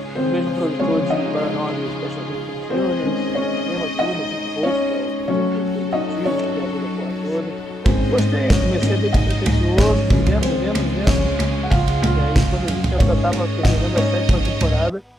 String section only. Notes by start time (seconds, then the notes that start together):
Already playing: C#3 G#3 F4 G#4
2.73 G#3 D#5
5.29 F#3 F#4 A4
7.85 G#3 G#4 D#5
10.10 C#3 G#3 F4
13.00 G#3 C#5 D#5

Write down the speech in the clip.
do mesmo produtor de Law and Order Special Victims Unit, é a mesma turma, Dick Wolf, que é o produtor executivo, o criador da porra toda. Gostei, comecei a ver despretensioso, vivendo, vivendo, vivendo. E aí, quando eu vi, já estava terminando a sétima temporada.